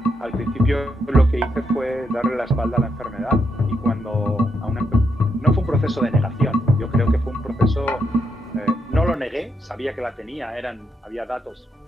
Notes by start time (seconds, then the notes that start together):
0.05 taiko high, high woodblock
0.34 taiko, taiko low-mid
0.46 taiko high, high woodblock
0.60 taiko, taiko low-mid, taiko high, high woodblock
0.87 high woodblock
1.01 taiko high
1.14 taiko, taiko mid, taiko high, high woodblock
1.42 taiko rim
1.56 taiko high, high woodblock
1.69 taiko high, high woodblock
2.10 taiko high, high woodblock
2.24 taiko high, high woodblock
2.50 taiko, taiko mid
2.64 taiko high, high woodblock
2.77 taiko, taiko mid, taiko high, high woodblock
3.04 high woodblock
3.19 taiko high
3.31 taiko, taiko low-mid, taiko high, high woodblock
3.59 taiko low-mid
3.72 taiko high, high woodblock
3.86 taiko low-mid, taiko high, high woodblock
4.14 taiko low-mid
4.26 taiko low-mid, taiko high, high woodblock
4.39 taiko low-mid, taiko high, high woodblock
4.54 taiko low-mid
4.67 taiko, taiko low-mid
4.80 taiko low-mid, taiko high, high woodblock
4.94 taiko, taiko low-mid, taiko high, high woodblock
5.20 taiko low-mid, high woodblock
5.34 taiko high
5.47 taiko, taiko low-mid, taiko mid, taiko high, high woodblock
5.73 taiko low-mid, taiko mid
5.86 taiko high, high woodblock
6.00 taiko high, high woodblock
6.14 taiko low-mid, taiko mid
6.40 taiko low-mid, taiko mid, taiko high, high woodblock
6.54 taiko high, high woodblock
6.68 taiko low-mid, taiko mid
6.81 taiko
6.94 taiko low-mid, taiko mid, taiko high, high woodblock
7.07 taiko, taiko high, high woodblock
7.35 high woodblock
7.48 taiko high
7.61 taiko, taiko low-mid, taiko high, high woodblock
7.88 taiko rim
8.00 taiko high, high woodblock
8.14 taiko high, high woodblock
8.54 taiko high
8.68 taiko high, high woodblock
8.94 taiko, taiko low-mid
9.08 taiko high, high woodblock